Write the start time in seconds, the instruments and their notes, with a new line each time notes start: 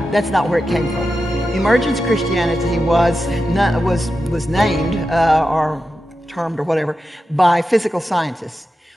Already playing: sub bass C#2, trombone section C#3 G#3, ambient pad G#3 C#4 E4 C#5, cello section G#3, french horn section C#4 E4, viola section E4, violin section G#4 C#5 G#5
0.04 double bass section C#2, analog synth bass C#2, synth arpeggio sound E3, viola section G#3
0.37 analog synth bass C#2
0.69 double bass section A#1, sub bass A#1, analog synth bass A#2, trombone section C#3 F3, viola section F3 F4, ambient pad F3 C#4 F4 C#5, synth arpeggio sound A#3, french horn section C#4 F4, cello section F4, violin section A#4 C#5 F6
1.01 double bass section A#1, analog synth bass A#2, viola section A#3, synth arpeggio sound A#4
1.34 double bass section A#1, analog synth bass A#2, synth arpeggio sound C#4, viola section C#4
1.66 double bass section A#1, analog synth bass A#2, viola section F3, synth arpeggio sound A#3, cello section C#4, violin section C#6
1.98 double bass section A#1, analog synth bass A#2, viola section A#3, synth arpeggio sound C#4
2.31 analog synth bass A#2
2.63 double bass section A#1, analog synth bass A#2, viola section F3, synth arpeggio sound A#3, cello section A#3, violin section A#5
2.95 double bass section A#1, analog synth bass A#2, viola section A#3, synth arpeggio sound A#4
3.27 double bass section A#1, analog synth bass A#2, viola section C#4, synth arpeggio sound C#4
3.59 double bass section A#1, analog synth bass A#2, viola section F3, synth arpeggio sound A#3
3.91 double bass section A#1, analog synth bass A#2, viola section A#3, synth arpeggio sound C#4
4.24 analog synth bass A#2
4.56 double bass section C#2, sub bass C#2, trombone section C#3 G#3, cello section C#4, french horn section C#4 E4, viola section C#4 E4, violin section G#4 C#5 C#6, impact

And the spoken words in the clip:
That's not where it came from. Emergence Christianity was was was named uh, or termed or whatever by physical scientists.